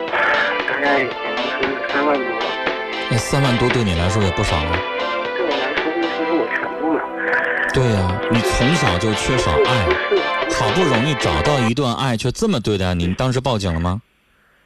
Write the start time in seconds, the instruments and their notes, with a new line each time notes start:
0.07 analog synth bass D2, analog polysynth A3 C4 D4 F4 D5, string machine C4 F5 D6, violin section A4, kick, closed hi-hat
0.33 analog synth bass A1, open hi-hat
0.47 violin section B4, closed hi-hat
0.59 kick, snare, closed hi-hat
0.85 analog synth bass D2, violin section C5, open hi-hat
0.99 closed hi-hat
1.10 analog synth bass D1, violin section A4, kick, closed hi-hat
1.25 analog synth bass D2, closed hi-hat
1.37 analog synth bass B2, open hi-hat
1.51 analog synth bass A1, closed hi-hat
1.63 analog synth bass A1, violin section F4, kick, snare, closed hi-hat
1.89 analog synth bass D2, analog polysynth A3 C4 D4 F4 C5, open hi-hat
2.03 closed hi-hat
2.14 analog synth bass A1, analog polysynth A3 C4 E4 G4 C5, violin section G4, string machine A4 G5 C6, kick, closed hi-hat
2.40 analog synth bass E2, violin section A4, open hi-hat
2.55 closed hi-hat
2.66 kick, snare, closed hi-hat
2.92 analog synth bass A1, violin section G4, open hi-hat
3.06 closed hi-hat
3.18 analog synth bass A1, kick, closed hi-hat
3.32 analog synth bass A2, closed hi-hat
3.44 analog synth bass A2, open hi-hat
3.58 analog synth bass A1, closed hi-hat
3.70 analog synth bass A1, kick, snare, closed hi-hat
3.95 analog polysynth A3 C4 E4 G4 C5, open hi-hat
4.10 closed hi-hat
4.21 analog synth bass D2, analog polysynth A3 C4 D4 F4 D5, string machine C4 F5 D6, violin section A4, kick, closed hi-hat
4.47 analog synth bass A1, open hi-hat
4.61 violin section B4, closed hi-hat
4.73 kick, snare, closed hi-hat
4.98 analog synth bass D2, violin section C5, open hi-hat
5.13 closed hi-hat
5.24 analog synth bass D1, violin section B4, kick, closed hi-hat
5.39 analog synth bass D2, closed hi-hat
5.49 analog synth bass B2, violin section A4, open hi-hat
5.65 analog synth bass A1
5.75 analog synth bass A1, violin section G4, kick, snare, closed hi-hat
6.02 analog synth bass C2, analog polysynth G3 B3 C4 E4 B4, string machine B4 E5 C6, open hi-hat
6.16 closed hi-hat
6.28 analog polysynth G3 B3 C4 E4 B4
7.97 high tom
8.09 analog polysynth G3 B3 C4 E4 B4, mid tom
8.23 mid tom
8.34 analog synth bass D2, analog polysynth A3 C4 D4 F4 C5, clean electric guitar D4 F4 A4 C5, violin section G4, string machine C5 F5 D6, kick, closed hi-hat, crash
8.61 analog synth bass A1, open hi-hat
8.74 clean electric guitar D4 F4 A4 C5, closed hi-hat
8.87 kick, snare, closed hi-hat
9.12 analog synth bass D2, violin section A4, muted clean electric guitar stroke, open hi-hat
9.27 closed hi-hat
9.38 analog synth bass D1, clean electric guitar D4 F4 A4 C5, violin section C5, kick, closed hi-hat
9.53 analog synth bass D2, closed hi-hat
9.65 analog synth bass B2, open hi-hat
9.78 analog synth bass A1, closed hi-hat
9.90 analog synth bass A1, violin section D5, kick, snare, closed hi-hat
10.03 muted clean electric guitar stroke
10.15 analog synth bass D2, analog polysynth A3 C4 D4 F4 C5, muted clean electric guitar stroke, open hi-hat
10.30 closed hi-hat
10.41 analog synth bass A1, analog polysynth A3 C4 E4 G4 C5, clean electric guitar E4 G4 A4 C5, string machine A4 G5 C6, violin section C5, kick, closed hi-hat
10.68 analog synth bass E2, violin section A4, open hi-hat
10.81 clean electric guitar E4 G4 A4 C5, closed hi-hat
10.94 kick, snare, closed hi-hat
11.19 analog synth bass A1, violin section G4, muted clean electric guitar stroke, open hi-hat
11.33 closed hi-hat
11.45 analog synth bass A1, clean electric guitar E4 G4 A4 C5, kick, closed hi-hat
11.60 analog synth bass A2, closed hi-hat